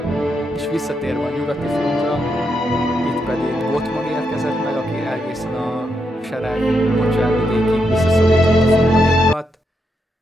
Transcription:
<<
  \new Staff \with { instrumentName = "Violin section" } { \time 6/8 \key a \minor \tempo 4. = 39 r4. d''8 b''4 | a''2~ a''8 r8 | r4. e''4 a''8 | }
  \new Staff \with { instrumentName = "Violin section" } { \time 6/8 \key a \minor <d' a'>8 <d' a'>8 <d' a'>8 <d' f'>8 <d' f'>8 <d' f'>8 | <c' e'>8 <c' e'>8 <c' e'>8 d'8 c'8 b8 | r4. e''4 a''8 | }
  \new Staff \with { instrumentName = "Viola section" } { \clef bass \time 6/8 \key a \minor << { a8 a8 a8 gis8 gis8 gis8 | a8 a8 a8 a8 a8 a8 | a'2. | } \\ { d8 d8 d8 e8 e8 e8 | e8 e8 e8 e8 e8 e8 | c'8 b8 a8 a4. | } >> }
  \new Staff \with { instrumentName = "Cello section" } { \clef bass \time 6/8 \key a \minor r4. d8 b4 | a2~ a8 r8 | a,4. f,4. | }
  \new Staff \with { instrumentName = "Double bass section" } { \clef bass \time 6/8 \key a \minor f,,8 f,,8 f,,8 e,,8 e,,8 e,,8 | a,,8 a,,8 a,,8 a,,8 a,,8 a,,8 | a,,4. f,,4. | }
>>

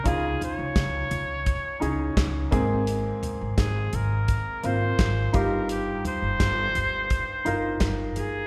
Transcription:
<<
  \new Staff \with { instrumentName = "Trumpet" } { \time 4/4 \key ees \mixolydian \tempo 4 = 85 aes'8 des''2. r8 | r4 aes'8 bes'4 c''4 bes'8 | g'8 c''2~ c''8 r8 aes'8 | }
  \new Staff \with { instrumentName = "Grand piano" } { \time 4/4 \key ees \mixolydian <des des' ees' f'>4. r4 <des' ees' aes'>4 <aes, bes c' aes'>8~ | <aes, bes c' aes'>4 r4. <bes c' f'>4 <g, ees' f' g'>8~ | <g, ees' f' g'>4 r4. <ees' f' bes'>4 r8 | }
  \new Staff \with { instrumentName = "Upright bass" } { \clef bass \time 4/4 \key ees \mixolydian des,8 r16 des,16 des,8 des,8. r16 des,8 des,8 aes,,8~ | aes,,8 r16 aes,,16 aes,,8 aes,,8. r16 aes,,8 aes,,8 g,,8~ | g,,8 r16 g,,16 g,,8 g,,8. r16 g,,8 g,,8 g,,8 | }
  \new DrumStaff \with { instrumentName = "Drums" } \drummode { \time 4/4 <hh bd>8 <hh tomfh>8 <hc hh bd sn>8 <hh tomfh>8 <hh bd>8 hh8 <hc hh bd sn>8 <hh bd tomfh>8 | hh8 <hh tomfh>8 <hc hh bd sn>8 <hh tomfh>8 <hh bd>8 hh8 <hc hh bd sn>8 <hh bd>8 | hh8 <hh tomfh>8 <hc hh bd sn>8 <hh tomfh>8 <hh bd>8 hh8 <hc hh bd sn>8 hh8 | }
>>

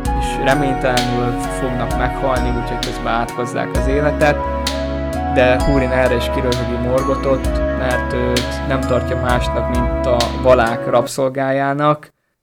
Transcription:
<<
  \new Staff \with { instrumentName = "Synth bell" } { \time 4/4 \key cis \dorian \tempo 4 = 65 r8 fis'''4. r8 ais''4. | b''4. r8 gis''4. cis'''8~ | cis'''4 r8 dis'''4. r4 | }
  \new Staff \with { instrumentName = "Soft synth lead" } { \time 4/4 \key cis \dorian gis''8 fis''4 e''8 fis''4. r8 | dis''8 cis''8 e''8 fis''8 e''8 dis''8 e''8. r16 | dis''8 cis''8 e''8 e''2 cis''8 | }
  \new Staff \with { instrumentName = "Clean electric guitar" } { \time 4/4 \key cis \dorian b8 dis'8 cis'8 cis'8 dis'8 dis'4 fis'8 | cis'8 e'8 cis'8 cis'8 e'8 e'4 fis'8 | cis'8 e'8 cis'8 cis'8 e'8 e'4 fis'8 | }
  \new Staff \with { instrumentName = "Analog synth pad" } { \time 4/4 \key cis \dorian <dis cis' fis' ais'>1 | <cis b cis' e'>1~ | <cis b cis' e'>1 | }
  \new Staff \with { instrumentName = "Sub bass" } { \clef bass \time 4/4 \key cis \dorian dis,,8. dis,,8. fis,,8 dis,,4. r8 | cis,8. cis,8. dis,8 cis,4. b,,8 | cis,8. cis,8. e,8 cis,4. r8 | }
  \new DrumStaff \with { instrumentName = "Drums" } \drummode { \time 4/4 <hh bd>8 hh8 <hh sn tamb>8 hh8 <hh bd>8 <hh bd>8 <hh sn tamb>8 hh8 | <hh bd>8 hh8 <hh sn tamb>8 hh8 <hh bd>8 hh8 <hh sn tamb>8 hh8 | <hh bd>8 hh8 <hh sn tamb>8 hh8 <hh bd>8 <hh bd>8 <hh sn tamb>8 hh8 | }
>>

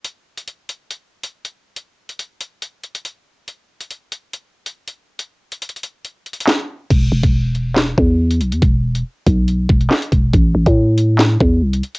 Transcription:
<<
  \new Staff \with { instrumentName = "808-style bass" } { \clef bass \time 4/4 \key a \dorian \tempo 4 = 140 r1 | r1 | r1 | r1 |
e,,8 e,,16 e,,4.~ e,,16 e,4 b,,16 e,16 | e,,4 r8 b,,4 e,,8 r8 e,,8 | a,,8 a,,16 a,4.~ a,16 e,8 c,8 r8 | }
  \new DrumStaff \with { instrumentName = "Drums" } \drummode { \time 4/4 hh8. hh16 hh8 hh8 hh8. hh16 r16 hh8. | hh8. hh16 hh8 hh8 hh8 hh16 hh16 hh4 | hh8. hh16 hh8 hh8 hh8. hh16 r16 hh8. | hh8. hh16 \tuplet 3/2 { hh16 hh16 hh16 hh16 r16 r16 hh16 r16 r16 hh16 hh16 hh16 } <hc hh sn>4 |
<cymc hh bd>8. <hh bd>16 r8 hh8 <hc sn>8 bd8 r16 hh16 hh16 hh16 | <hh bd>8. hh16 r8 <hh bd>8 hh8 bd16 hh16 <hc sn>16 hh16 <hh bd>8 | <hh bd>8. <hh bd>16 r8 hh8 <hc sn>8 bd8 r16 hh16 hh16 hh16 | }
>>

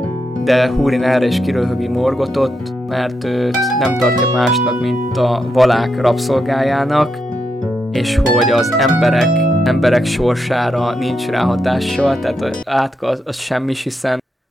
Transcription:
<<
  \new Staff \with { instrumentName = "Mandolin" } { \time 4/4 \key e \major \tempo 4 = 95 a'2 r2 | r4. g''16 gis''16 fis''16 e''16 cis''8 b'4~ | b'2 r2 | r4 a''16 gis''16 fis''16 e''16 fis''8 e''4 r8 |
r1 | }
  \new Staff \with { instrumentName = "Steel-string acoustic guitar" } { \time 4/4 \key e \major << { r8 b8 fis'8 dis'4 b8 dis'8 b8 | r8 b8 gis'8 fis'4 b8 fis'8 b8 | r8 b8 gis'8 fis'4 b8 fis'8 b8 | r8 cis'8 b'8 e'4 cis'4. |
r8 b8 fis'8 dis'4 a16 b16 dis'8 a16 b16 | } \\ { b,2 fis,2 | b,2 b,2 | b,2 b,2 | a,2 e4 gis,8 a,8 |
b,2 fis,2 | } >> }
>>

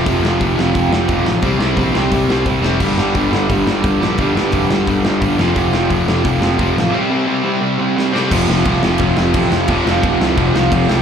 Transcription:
<<
  \new Staff \with { instrumentName = "Overdriven electric guitar" } { \clef bass \time 4/4 \key f \mixolydian \tempo 4 = 174 <f, c f>2. <f, c f>8 r8 | <c g c'>2.~ <c g c'>8 <c g c'>8 | <g, d g>2.~ <g, d g>8 <g, d g>8 | <g, d g>2.~ <g, d g>8 <f, c f>8~ |
<f, c f>2. <f, c f>8 r8 | <c g c'>2.~ <c g c'>8 <c g c'>8 | <f, c f>1 | <f, c f>1 | }
  \new Staff \with { instrumentName = "Distorted electric guitar" } { \clef bass \time 4/4 \key f \mixolydian <f, c f>8 <f, c f>8 <f, c f>8 <f, c f>8 <f, c f>8 <f, c f>8 <f, c f>8 <f, c f>8 | <c g c'>8 <c g c'>8 <c g c'>8 <c g c'>8 <c g c'>8 <c g c'>8 <c g c'>8 <c g c'>8 | <g, d g>8 <g, d g>8 <g, d g>8 <g, d g>8 <g, d g>8 <g, d g>8 <g, d g>8 <g, d g>8 | <g, d g>8 <g, d g>8 <g, d g>8 <g, d g>8 <g, d g>8 <g, d g>8 <g, d g>8 <f, c f>8 |
<f, c f>8 <f, c f>8 <f, c f>8 <f, c f>8 <f, c f>8 <f, c f>8 <f, c f>8 <f, c f>8 | <c g c'>8 <c g c'>8 <c g c'>8 <c g c'>8 <c g c'>8 <c g c'>8 <c g c'>8 <c g c'>8 | <f, c f>8 <f, c f>8 <f, c f>8 <f, c f>8 <f, c f>8 <f, c f>8 <f, c f>8 <f, c f>8 | <f, c f>8 <f, c f>8 <f, c f>8 <f, c f>8 <f, c f>8 <f, c f>8 <f, c f>8 <f, c f>8 | }
  \new Staff \with { instrumentName = "Overdriven electric guitar" } { \clef bass \time 4/4 \key f \mixolydian <f, c f>8 <f, c f>8 <f, c f>8 <f, c f>8 <f, c f>8 <f, c f>8 <f, c f>8 <f, c f>8 | <c g c'>8 <c g c'>8 <c g c'>8 <c g c'>8 <c g c'>8 <c g c'>8 <c g c'>8 <c g c'>8 | <g, d g>8 <g, d g>8 <g, d g>8 <g, d g>8 <g, d g>8 <g, d g>8 <g, d g>8 <g, d g>8 | <g, d g>8 <g, d g>8 <g, d g>8 <g, d g>8 <g, d g>8 <g, d g>8 <g, d g>8 <f, c f>8 |
<f, c f>8 <f, c f>8 <f, c f>8 <f, c f>8 <f, c f>8 <f, c f>8 <f, c f>8 <f, c f>8 | <c g c'>8 <c g c'>8 <c g c'>8 <c g c'>8 <c g c'>8 <c g c'>8 <c g c'>8 <c g c'>8 | <f, c f>8 <f, c f>8 <f, c f>8 <f, c f>8 <f, c f>8 <f, c f>8 <f, c f>8 <f, c f>8 | <f, c f>8 <f, c f>8 <f, c f>8 <f, c f>8 <f, c f>8 <f, c f>8 <f, c f>8 <f, c f>8 | }
  \new Staff \with { instrumentName = "Picked electric bass" } { \clef bass \time 4/4 \key f \mixolydian f,,8 f,,8 f,,8 f,,8 f,,8 f,,8 f,,8 a,,8 | c,8 c,8 bes,,8 c,8 c,8 c,8 c,8 f,,8 | g,,8 g,,8 g,,8 g,,8 g,,8 g,,8 g,,8 bes,,8 | g,,8 g,,8 f,,8 g,,8 g,,8 g,,8 g,,8 f,,8 |
f,,8 f,,8 f,,8 f,,8 f,,8 f,,8 f,,8 a,,8 | r1 | f,,8 f,,8 c,8 f,,8 f,,8 f,,8 a,,8 f,8 | f,,8 f,,8 f,,8 c,8 f,,8 c,8 f,,8 c,8 | }
  \new DrumStaff \with { instrumentName = "Drums" } \drummode { \time 4/4 <hho bd>8 sn8 <hho bd>8 sn8 <hho bd>8 sn8 <hho bd>8 sn8 | <hho bd>8 sn8 <hho bd>8 sn8 <hho bd>8 sn8 <hho bd>8 sn8 | <cymc bd>8 sn8 <hho bd>8 sn8 <hho bd>8 sn8 <hho bd>8 sn8 | <hho bd>8 sn8 <hho bd>8 sn8 <hho bd>8 sn8 <hho bd>8 sn8 |
<hho bd>8 sn8 <hho bd>8 sn8 <hho bd>8 sn8 <hho bd>8 sn8 | r4 r4 r4 sn8 sn8 | <cymc bd>8 sn8 <cymc bd>8 sn8 <cymc bd>8 sn8 <cymc bd>8 sn8 | <cymc bd>8 sn8 <cymc bd>8 sn8 <cymc bd>8 sn8 <cymc bd>8 sn8 | }
>>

